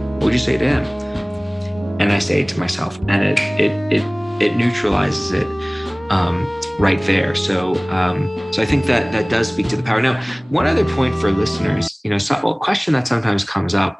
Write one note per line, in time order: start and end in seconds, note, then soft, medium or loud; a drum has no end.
0.00 1.11 C#2 medium
0.00 1.15 G#3 soft
0.00 2.68 G#3 medium
0.00 1.16 B3 soft
0.00 1.16 D#4 soft
0.00 1.17 E4 medium
0.21 brush sweep soft
0.21 snare soft
0.21 hi-hat pedal soft
0.83 snare soft
1.14 2.98 F#2 medium
1.14 brush sweep soft
1.14 snare soft
1.75 3.01 G#3 medium
1.75 3.01 A#3 soft
1.81 3.05 C#4 soft
1.85 3.07 E4 medium
2.08 2.84 G#4 soft
2.08 brush sweep soft
2.08 snare soft
2.08 hi-hat pedal medium
2.57 3.23 F#4 soft
2.99 4.86 G#2 medium
2.99 6.77 G3 soft
2.99 6.79 A#3 soft
2.99 brush sweep soft
3.07 6.81 C4 soft
3.07 4.02 D#4 medium
3.07 6.82 D#4 medium
3.96 brush sweep soft
3.96 snare soft
3.96 hi-hat pedal soft
4.01 4.97 F4 medium
4.60 snare soft
4.90 6.75 D#2 medium
4.90 6.79 G#3 soft
4.90 6.80 D4 soft
4.90 brush sweep soft
4.90 snare soft
4.96 5.87 G4 medium
5.85 brush sweep soft
5.85 snare soft
5.85 hi-hat pedal soft
5.90 6.87 A#4 medium
6.79 8.64 F#2 medium
6.79 8.69 F#3 medium
6.79 8.68 A3 soft
6.79 8.69 C#4 soft
6.79 8.69 E4 medium
6.79 brush sweep soft
6.85 7.52 G#4 medium
7.50 10.32 A4 medium
7.74 brush sweep soft
7.74 snare soft
7.74 hi-hat pedal soft
8.36 snare soft
8.68 9.60 F2 medium
8.68 10.58 G3 medium
8.68 10.60 A3 soft
8.68 10.59 D4 soft
8.68 brush sweep soft
8.74 10.62 D#4 soft
9.63 10.55 B2 medium
9.63 brush sweep soft
9.63 snare soft
9.63 hi-hat pedal medium
10.27 snare soft
10.57 11.88 E2 medium
10.57 11.88 G3 soft
10.57 11.88 B3 soft
10.57 11.88 D4 medium
10.57 11.88 D4 soft
10.57 11.88 E4 soft
10.57 11.88 G4 medium
10.57 11.88 E5 medium
10.57 11.88 B5 medium
10.57 brush sweep soft
10.65 11.60 G4 medium
11.53 brush sweep soft
11.53 snare soft
11.53 hi-hat pedal medium
11.59 11.88 E4 medium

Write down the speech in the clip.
What would you say to him? And I say it to myself, and it it it it neutralizes it um, right there. So um, so I think that that does speak to the power. Now, one other point for listeners, you know, so, a question that sometimes comes up